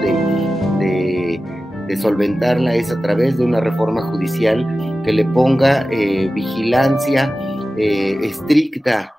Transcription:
Already playing: A3 C5 C6
0.05 C2 E3, concert bass drum, snare
0.33 G3 C4 E4
0.60 G1 G3, concert bass drum, snare
0.88 G3 C4 E4
1.16 F2 A3 C5, concert bass drum
1.44 C3 A3 C4 F4 A#4, snare
1.71 C2 D4 A4, concert bass drum
1.99 C3 A3 C4 F4 C5, snare
2.27 E2 C#4 C#5, concert bass drum
2.55 E3 A#3 G4 A#4, snare
2.83 E2 C4 A4, concert bass drum
3.10 E3 A#3 G4, snare
3.27 G4
3.38 E2 A#3 G4, concert bass drum
3.65 G3 A#3 C4 G4 A4, snare
3.94 E2 D4 G4, concert bass drum
4.21 G3 A#3 C4 G4, snare
4.50 E2 E4, concert bass drum
4.77 G3 A#3 C4 D4 G4, snare
5.05 E2 C4, concert bass drum
5.33 G3 A#3 C4 G4, snare
5.61 F2 A3 C5, concert bass drum
5.89 A3 C4 F4 A#4, snare
6.17 C2 C4 A4, concert bass drum
6.44 A3 C4 F4 C5, snare
6.71 A#1 A#3 D5, concert bass drum
7.00 D3 G3 A#3 D4, snare
7.29 C2 C4, concert bass drum
7.56 C3 G3 A#3 E4 G4, snare
7.84 F2 C4 G4, concert bass drum
8.11 C3 F3 A3 F4, snare
8.39 C2 C4 F4, concert bass drum

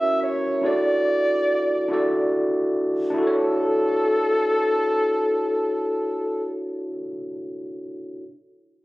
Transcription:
Already playing: C#4 E4 F#4 A#4 C#5 E5
0.23 C#5
0.62 D4 E4 F#4 A4 D5
0.66 D5
1.88 D4 E4 F#4 A4
1.93 D5
3.10 D4 E4
3.18 F#4 A4
3.23 A4
3.27 C#5

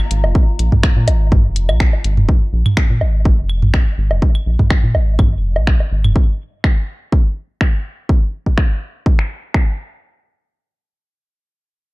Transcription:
Already playing: A#3 F4 F5 A#5
0.11 G#1, closed hi-hat
0.24 F1, low woodblock
0.35 kick
0.59 A#1, closed hi-hat
0.72 kick, mid tom
0.83 finger snap, kick, claves
0.97 A#2
1.08 G#1, closed hi-hat, low woodblock
1.32 kick, mid tom
1.45 F1
1.56 closed hi-hat
1.69 A#1, claves, low woodblock
1.80 finger snap, kick
1.93 low woodblock
2.04 G#1, closed hi-hat
2.17 F1, mid tom
2.29 kick
2.53 A#1
2.66 mid tom, claves
2.77 finger snap, kick
2.90 A#2
3.01 G#1, low woodblock
3.25 kick
3.38 F1
3.50 claves
3.62 A#1, mid tom
3.74 finger snap, kick, low woodblock
3.98 G#1
4.11 F1, low woodblock
4.22 kick
4.35 claves
4.46 A#1
4.59 kick, mid tom
4.70 finger snap, kick
4.84 A#2
4.95 G#1, low woodblock
5.19 kick, mid tom, claves
5.32 F1
5.56 A#1, low woodblock
5.67 finger snap, kick
5.80 low woodblock
5.92 G#1
6.04 F1, mid tom, claves
6.16 kick
6.64 finger snap, kick
7.12 kick
7.61 finger snap, kick
8.09 kick
8.46 kick
8.58 finger snap, kick
9.06 kick
9.19 finger snap
9.54 finger snap, kick

